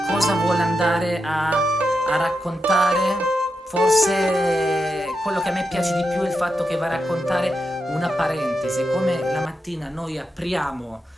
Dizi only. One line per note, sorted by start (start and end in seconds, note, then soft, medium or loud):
0.00 0.17 G5 medium
0.15 0.23 A5 loud
0.21 0.31 C6 medium
0.29 0.98 A5 loud
1.55 1.84 D6 medium
1.83 2.10 C6 medium
2.12 2.36 C6 medium
2.68 2.97 D6 loud
2.95 3.21 C6 medium
3.22 3.45 C6 medium
3.77 4.07 A5 loud
4.05 4.31 G5 medium
4.33 5.04 G5 medium
5.07 5.16 C6 medium
5.15 5.46 A5 medium
5.44 5.74 G5 medium
5.72 6.05 F5 medium
6.03 6.36 G5 medium
6.35 6.45 D5 medium
6.43 6.52 C5 medium
6.51 6.87 D5 medium
6.87 6.96 D5 soft
6.94 7.22 C5 medium
7.25 7.54 D5 medium
7.52 7.82 G5 medium
7.81 8.11 F5 medium
8.09 8.35 D5 medium
8.36 8.65 D5 medium
8.64 9.24 C5 medium
9.22 9.45 G5 medium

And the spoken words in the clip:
Cosa vuole andare a, a raccontare? Forse quello che a me piace di più è il fatto che va a raccontare una parentesi, come la mattina noi apriamo